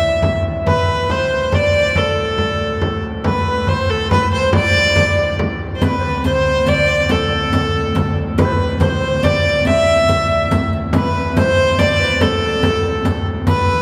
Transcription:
Already playing: D2 A2 E5
0.23 frame drum
0.45 frame drum
0.65 D2 A2 B4, frame drum
0.89 frame drum
1.10 C5, frame drum
1.52 D5, frame drum
1.74 frame drum
1.96 A4, frame drum
2.17 frame drum
2.38 frame drum
2.81 frame drum
3.03 frame drum
3.24 B4, frame drum
3.46 B4, frame drum
3.67 C5, frame drum
3.89 A4
4.11 B4, frame drum
4.32 C5, frame drum
4.53 D5, frame drum
4.75 frame drum
4.96 frame drum
5.39 frame drum
5.75 C5
5.81 D2 A2 B4, riq, frame drum
5.98 C5
6.03 B4, frame drum
6.24 C5, riq, frame drum
6.66 D5, riq, frame drum
6.89 frame drum
7.09 A4, riq, frame drum
7.32 frame drum
7.53 riq, frame drum
7.95 riq, frame drum
8.17 frame drum
8.38 B4, riq, frame drum
8.44 C5
8.52 B4
8.60 frame drum
8.80 C5, riq, frame drum
9.03 C5
9.23 D5, riq, frame drum
9.45 frame drum
9.65 E5, riq, frame drum
10.08 riq, frame drum
10.51 riq, frame drum
10.73 riq, frame drum
10.93 D2 A2 B4, riq, frame drum
11.15 B4, frame drum
11.36 C5, riq, frame drum
11.79 D5, riq, frame drum
11.99 B4, frame drum
12.21 A4, riq, frame drum
12.42 frame drum
12.63 riq, frame drum
13.05 riq, frame drum
13.26 frame drum
13.47 B4, riq, frame drum
13.68 frame drum

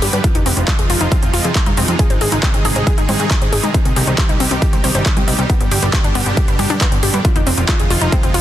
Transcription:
Already playing: D3 G3 B3 G4 B4
0.02 G1 G4, open hi-hat
0.13 G2 B4, closed hi-hat
0.24 C3 F3 G#3 D#4 F4, kick, closed hi-hat
0.35 F1 D#4, closed hi-hat
0.46 F1 C4, open hi-hat
0.57 F1 C4, closed hi-hat
0.68 F4, kick, clap, closed hi-hat
0.79 F1 G#4, closed hi-hat
0.90 F1 F4, open hi-hat
1.01 F1 D#4, closed hi-hat
1.12 C4, kick, closed hi-hat
1.23 F1 C4, closed hi-hat
1.34 F1 F4, open hi-hat
1.44 F2 G#4, closed hi-hat
1.55 F4, kick, clap, closed hi-hat
1.66 F1 D#4, closed hi-hat, high conga
1.77 F1 C4, open hi-hat
1.88 F2 C4, closed hi-hat
1.99 C3 D#3 G#4, kick, closed hi-hat
2.10 G#1 C5, closed hi-hat
2.21 G#1 G#4, open hi-hat
2.32 G#1 D#4, closed hi-hat
2.43 C4, kick, clap, closed hi-hat
2.54 G#1 C4, closed hi-hat
2.65 G#1 G#4, open hi-hat
2.76 G#1 C5, closed hi-hat
2.87 G#4, kick, closed hi-hat
2.98 G#1 D#4, closed hi-hat
3.09 G#1 C4, open hi-hat, high conga
3.20 G#2 C4, closed hi-hat
3.31 G#4, kick, clap, closed hi-hat
3.42 G#1 C5, closed hi-hat
3.53 G#1 G#4, open hi-hat
3.63 G#2 D#4, closed hi-hat
3.74 G3 C4 G4, kick, closed hi-hat
3.85 C2 C4, closed hi-hat
3.96 C2 G4, open hi-hat
4.07 C2 C5, closed hi-hat
4.18 G4, kick, clap, closed hi-hat
4.29 C2 D#4, closed hi-hat
4.40 C2 C4, open hi-hat
4.51 C2 C4, closed hi-hat
4.62 G4, kick, closed hi-hat
4.73 C2 C5, closed hi-hat
4.84 C2 C5, open hi-hat
4.95 G1 C5, closed hi-hat
5.06 C4, kick, clap, closed hi-hat
5.17 C2 C4, closed hi-hat, high conga
5.28 C2 D#5, open hi-hat
5.39 C2 C4, closed hi-hat
5.50 B2 D3 B3 D4 G4, kick, closed hi-hat
5.61 G1 B3, closed hi-hat
5.71 G1 G4, open hi-hat
5.82 G1 B4, closed hi-hat
5.93 G4, kick, clap, closed hi-hat
6.04 G1 D4, closed hi-hat
6.15 G1 B3, open hi-hat
6.26 G1 B3, closed hi-hat
6.37 G4, kick, closed hi-hat
6.48 G1 B4, closed hi-hat
6.59 G1 G4, open hi-hat, high conga
6.70 G2 D4, closed hi-hat
6.81 B3, kick, clap, closed hi-hat
6.92 G1 B3, closed hi-hat
7.03 G1 G4, open hi-hat
7.14 G2 B4, closed hi-hat
7.25 C3 F3 G#3 D#4 F4, kick, closed hi-hat
7.36 F1 D#4, closed hi-hat
7.47 F1 C4, open hi-hat
7.58 F1 C4, closed hi-hat
7.69 F4, kick, clap, closed hi-hat
7.80 F1 G#4, closed hi-hat
7.90 F1 F4, open hi-hat
8.01 F1 D#4, closed hi-hat
8.12 C4, kick, closed hi-hat
8.23 F1 C4, closed hi-hat
8.34 F1 F4, open hi-hat

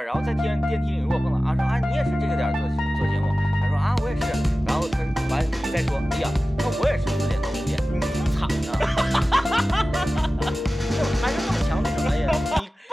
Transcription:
0.14 D2 A3 D4 F4 G5
0.39 F5
0.63 F5
1.10 C2 G3 C4 E4 A5
1.59 G5
1.83 F5
1.91 F5
1.99 F5
2.05 D2 A3 D4 F4 F5
2.13 F5
2.21 F5
2.29 F5
2.36 F5
2.44 F5
2.54 A5
2.79 A#5
2.86 A#5
2.95 A#5
3.01 G1 A#3 D4 G4 A#5
3.09 A#5
3.16 A#5
3.23 A#5
3.31 A#5
3.38 A#5
3.45 A#5
3.53 A#5
3.61 A#5
3.98 D2 D5, kick, closed hi-hat
4.09 A3 D4 F4
4.21 F5, cross-stick, closed hi-hat
4.33 D2 A3 D4 F4, closed hi-hat
4.44 kick, closed hi-hat
4.68 D2 A3 D4 E4, cross-stick, closed hi-hat
4.81 closed hi-hat
4.93 C2 G5, kick, closed hi-hat
5.16 C2 G3 C4 E4 G5, cross-stick, closed hi-hat
5.28 G3 C4 E4, closed hi-hat
5.40 kick, closed hi-hat
5.53 cross-stick
5.63 G3 C4 E4 A5, closed hi-hat
5.76 C2, closed hi-hat
5.88 D2 G5, kick, closed hi-hat
5.99 A3 D4 F4
6.11 F5, cross-stick, closed hi-hat
6.24 D2 A3 D4 G4, closed hi-hat
6.35 kick, closed hi-hat
6.58 G#1 A3 D4 F4 D5, cross-stick, closed hi-hat
6.67 D5
6.72 D5, closed hi-hat
6.81 G1 D5, kick, closed hi-hat
6.89 D5
6.97 D5
7.03 G1 A#3 D4 G4 D5, cross-stick, closed hi-hat
7.11 D5
7.18 A#3 D4 G4 D5, closed hi-hat
7.26 D5
7.31 kick, closed hi-hat
7.35 D5
7.43 D5, cross-stick
7.53 A#3 D4 G4, closed hi-hat
7.66 D2, closed hi-hat
7.78 D2 C5, kick, closed hi-hat
7.90 A3 D4 F4
8.02 D5, cross-stick, closed hi-hat
8.14 D2 A3 D4 F4, closed hi-hat
8.26 kick, closed hi-hat
8.49 D2 A3 D4 E4, cross-stick, closed hi-hat
8.62 closed hi-hat
8.73 C2 E5, kick, closed hi-hat
8.97 C2 G3 C4 E4 E5, cross-stick, closed hi-hat
9.09 G3 C4 E4, closed hi-hat
9.21 kick, closed hi-hat
9.34 cross-stick
9.45 G3 C4 E4 F5, closed hi-hat
9.58 G2, closed hi-hat
9.69 D2 E5, kick, closed hi-hat
9.82 A3 D4 F4
9.93 D5, cross-stick, closed hi-hat
10.06 D2 A3 D4 F4, closed hi-hat
10.18 kick, closed hi-hat
10.40 D2 A3 D4 F4 A#4, cross-stick, closed hi-hat
10.48 A#4
10.54 A#4, closed hi-hat
10.63 G1 A#4, kick, snare
10.71 A#4
10.79 A#4, snare
10.86 G1 A#3 D4 G4 A#4, snare
10.93 A#4
11.01 A#3 D4 G4 A#4, snare
11.08 A#4
11.13 A#4, kick, snare
11.23 A#4, snare
11.36 A#3 D4 G4, snare
11.49 A1, snare
11.61 D2 D5, kick, closed hi-hat
11.73 A3 D4 F4
11.84 F5, cross-stick, closed hi-hat
11.92 F5
11.96 D2 A3 D4 F4 F5, closed hi-hat
12.07 F5, kick, closed hi-hat
12.14 F5
12.23 F5
12.29 D2 A3 D4 F4 F5, cross-stick, closed hi-hat
12.38 F5
12.45 F5, closed hi-hat
12.56 C2 G5, kick

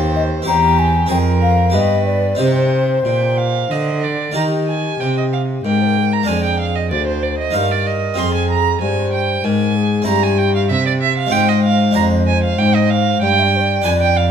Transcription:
Already playing: D#2 C4 G4 C5
0.16 D#5
0.42 C4 G4 C5
0.47 E2 A#5
0.79 G#5
1.06 F2 C4 G#4 A#4 C5
1.11 F2 G5
1.42 F5
1.70 B3 G4
1.74 G2 B4 D#5
2.06 D5
2.35 C4 D#4 G4
2.39 C3 C5
3.05 A#2 G5
3.38 F5
3.71 D3 D#5
4.03 D5
4.31 A#3 D#4 G4
4.36 D#3 G4 A#5
4.68 G#5
5.00 C3 G5
5.18 D#5
5.33 F5
5.65 G#2 A#4 G5
5.82 C5
5.86 A#4
5.99 G#4
6.03 A#4
6.13 A#5
6.23 A#3 D4 A#4 G#5
6.28 F2 G#4
6.44 G5
6.60 F5
6.75 D#5
6.91 D2 C5 D5
7.07 C5
7.23 D5
7.38 D#5
7.51 A#3 D#4 A#4 F5
7.55 G2 A#4
7.71 D5
7.87 D#5
8.14 C4 F4 G#4
8.18 F2 G#4 C6
8.35 G#5
8.50 A#5
8.81 G2 C5 G#5
9.13 G5
9.44 G#2 A#4 G#5
9.76 G#4
10.02 C4 E4 C5
10.07 G2 G4 A#5
10.23 G#5
10.38 G5
10.55 F5
10.70 C3 E5
10.86 D5
11.02 E5
11.18 F5
11.26 G#3 C4 F4
11.31 G#2 C5 G5
11.49 D#5
11.64 F5
11.91 G#3 D4 C5
11.96 F2 A#5
12.27 G#5
12.43 F5
12.58 G#2 G5
12.75 D#5
12.89 F5
13.22 G2 D5 G5
13.39 E5
13.43 D5
13.56 C5
13.60 D5
13.82 F2 D4 B4 G#5
14.01 G5
14.17 F5

